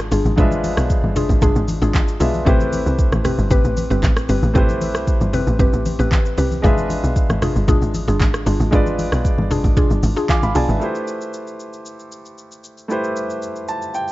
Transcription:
Already playing: G#1 G#3 D4 F4 B4 E5
0.12 G1 D4 F4 G#4, open hi-hat, shaker
0.25 G#1, high conga, shaker
0.36 G#1 F3 D4 F4 G#4 B4, kick, low conga, shaker
0.40 G#3 E5
0.51 high conga, shaker
0.64 open hi-hat, high conga, shaker
0.77 B1, cross-stick, shaker
0.90 kick, shaker
1.04 G1, high conga
1.16 D4 F4 G#4, open hi-hat, low conga, shaker
1.29 G#1, kick, shaker
1.42 G1 D4 F4 G#4, kick, low conga, shaker
1.56 G#1, high conga, shaker
1.68 open hi-hat, high conga, shaker
1.82 G#1 D4 F4 G#4, shaker
1.94 kick, clap, high conga, shaker
2.08 shaker
2.20 B1 G#3 D4 F4 G#4 B4 E5, open hi-hat, shaker
2.34 high conga, shaker
2.45 A1 A3 C4 E4 G4 B4, kick, low conga, shaker
2.49 C5
2.60 high conga, shaker
2.73 open hi-hat, high conga, shaker
2.86 C2, shaker
2.99 kick, shaker
3.12 A1, cross-stick, high conga, shaker
3.25 C4 G4 B4, cross-stick, open hi-hat, low conga, shaker
3.38 G1, shaker
3.51 A1 C4 G4 B4, kick, low conga, shaker
3.65 A1, shaker
3.77 open hi-hat, high conga, shaker
3.90 G1 C4 G4 B4, shaker
4.03 A1, kick, clap, high conga, shaker
4.17 cross-stick, shaker
4.29 G1 C4 G4 B4, open hi-hat, shaker
4.43 A1, high conga, shaker
4.54 A1 A3 C4 E4 G4 B4, kick, low conga, shaker
4.58 C5
4.69 high conga, shaker
4.81 open hi-hat, high conga, shaker
4.95 C2, cross-stick, shaker
5.07 kick, shaker
5.21 G1, high conga, shaker
5.33 C4 G4 B4, open hi-hat, low conga, shaker
5.47 A1, shaker
5.59 G1 C4 G4 B4, kick, low conga, shaker
5.73 A1, shaker
5.86 open hi-hat, high conga, shaker
5.99 A1 C4 G4 B4, shaker
6.12 kick, clap, high conga, shaker
6.25 shaker
6.38 C2 C4 G4 B4, open hi-hat, shaker
6.51 high conga, shaker
6.62 G#1 G#3 D4 F4 G#4 B4, kick, low conga, shaker
6.66 E5
6.78 high conga, shaker
6.90 open hi-hat, high conga, shaker
7.04 B1, shaker
7.16 kick, shaker
7.30 G#1, cross-stick, high conga, shaker
7.42 D4 F4 G#4, cross-stick, open hi-hat, low conga, shaker
7.56 G1, shaker
7.68 G#1 D4 F4 G#4, kick, low conga, shaker
7.82 G#1, shaker
7.94 open hi-hat, high conga, shaker
8.08 G1 D4 F4 G#4, shaker
8.20 G#1, kick, clap, high conga, shaker
8.34 cross-stick, shaker
8.46 G1 D4 F4 G#4, open hi-hat, shaker
8.60 G#1, high conga, shaker
8.71 G#1 G#3 D4 F4 G#4 B4, kick, shaker
8.75 D5
8.86 high conga, shaker
8.99 open hi-hat, high conga, shaker
9.12 B1, cross-stick, shaker
9.25 kick, shaker
9.38 G1, high conga
9.51 D4 F4 G#4, open hi-hat, low conga, shaker
9.64 G#1, kick, shaker
9.77 D4 F4 G#4, kick, low conga, shaker
9.91 G1, high conga, shaker
10.03 G#1, open hi-hat, high conga, shaker
10.16 D4 F4 G#4, shaker
10.29 F5 G#5 D6, kick, clap, high conga, shaker
10.43 G#1 F5 B5, shaker
10.55 B1 D4 F4 G#4 D5 G#5 A5, open hi-hat, shaker
10.69 G#1 B4 E5, high conga, shaker
10.79 A3 E4 G4 B4, shaker
10.84 C5
10.95 shaker
11.08 shaker
11.21 shaker
11.34 shaker
11.47 shaker
11.60 shaker
11.73 shaker
11.86 shaker
11.99 shaker
12.12 shaker
12.26 shaker
12.38 shaker
12.52 shaker
12.64 shaker
12.78 shaker
12.88 A3 E4 G4 B4, shaker
12.92 C5
13.04 shaker
13.16 shaker
13.30 shaker
13.42 shaker
13.56 shaker
13.68 A5, shaker
13.82 shaker
13.94 G5, shaker
14.08 shaker

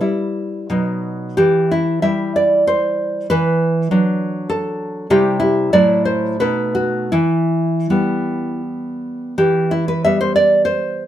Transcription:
Already playing: B4
0.01 G3 E4
0.70 B2 F#3 D#4
1.37 E3 G4
1.71 E4
2.02 G3 E4 E5
2.36 D5
2.67 C5
3.30 E3 B4
3.91 F#3 D4
4.50 A4
5.10 C3 G3 E4 G4
5.40 E4
5.73 A2 F#3 E4 D5
6.05 C5
6.40 B2 A3 D#4 B4
6.75 F#4
7.12 E3 E4
7.90 G3 B3
9.38 E3 G4
9.71 E4
9.88 B4
10.05 G3 B3 E5
10.21 C5
10.36 D5
10.65 C5

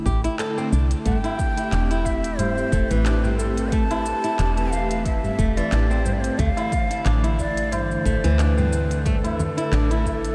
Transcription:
Already playing: D3 A3 E4
0.06 A1 G4, kick, cabasa
0.24 E4, closed hi-hat, cabasa
0.39 A4, clap, closed hi-hat, cabasa
0.58 C4, cabasa
0.72 C2 D4, cabasa
0.91 closed hi-hat, cabasa
1.05 A1 A3 C4 G4 G5, kick, closed hi-hat, tabla ge, cabasa
1.24 E4, closed hi-hat, tabla na, cabasa
1.39 kick, tabla tin, cabasa
1.57 E4, closed hi-hat, cabasa
1.72 E1 D4, clap, closed hi-hat, cabasa
1.91 E4, closed hi-hat, cabasa
2.05 E5, kick, tabla tin, cabasa
2.24 closed hi-hat, cabasa
2.38 C5, closed hi-hat, tabla na, tabla ge, cabasa
2.58 cabasa
2.72 E1 A3, kick, cabasa
2.91 A1 E3 B4, closed hi-hat, cabasa
3.05 D4, clap, closed hi-hat, tabla tin, cabasa
3.24 C4, tabla ge, cabasa
3.39 A4, tabla tin, cabasa
3.57 closed hi-hat, cabasa
3.72 A3 A5, kick, closed hi-hat, cabasa
3.90 E4, closed hi-hat, tabla na, cabasa
4.05 tabla tin, cabasa
4.24 E4, closed hi-hat, tabla tin, cabasa
4.39 E1 D4, clap, closed hi-hat, cabasa
4.57 E3, closed hi-hat, cabasa
4.72 F5, tabla tin, cabasa
4.91 closed hi-hat, cabasa
5.05 E5, kick, closed hi-hat, cabasa
5.24 tabla ge, cabasa
5.39 E1 A3, kick, cabasa
5.57 E3 D5, closed hi-hat, tabla na, cabasa
5.72 A1 D4, clap, closed hi-hat, cabasa
5.90 C4, cabasa
6.05 C5, tabla ge, cabasa
6.13 D5
6.20 C5, closed hi-hat, cabasa
6.38 D2 D3 E3 A3 F5, kick, closed hi-hat, tabla ge, cabasa
6.57 E4, closed hi-hat, tabla na, cabasa
6.72 kick, tabla tin, cabasa
6.90 E4, closed hi-hat, cabasa
7.05 A1 D4, clap, closed hi-hat, cabasa
7.24 E4, closed hi-hat, cabasa
7.39 D5, kick, tabla tin, cabasa
7.57 closed hi-hat, cabasa
7.72 C5, closed hi-hat, tabla na, tabla ge, cabasa
7.91 cabasa
8.05 A1 A3, kick, cabasa
8.24 D2 E3, closed hi-hat, cabasa
8.39 D4 B4, clap, closed hi-hat, tabla tin, cabasa
8.57 C4, tabla ge, cabasa
8.73 tabla tin, cabasa
8.91 closed hi-hat, cabasa
9.05 A3 D4 A4, kick, closed hi-hat, tabla ge, cabasa
9.24 E4, closed hi-hat, tabla na, cabasa
9.39 tabla tin, low conga, cabasa
9.57 E4, closed hi-hat, tabla tin, cabasa
9.72 A1 D4, clap, closed hi-hat, cabasa
9.90 E4, closed hi-hat, cabasa
10.05 kick, tabla tin, cabasa
10.25 closed hi-hat, cabasa

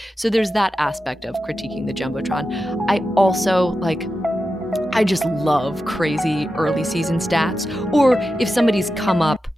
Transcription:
0.38 F#3 G#3 B3 E4 G#4 E5
0.86 D#5
1.34 E5
2.31 F#4 F#5
2.80 G#5
3.28 F#5
4.24 G#3 A#3 C#4 G#4 E5
4.73 D#5
5.21 E5
6.18 D#4 F#5
6.67 C#5
8.12 B3 E4 E5
8.60 D#5
9.08 E5

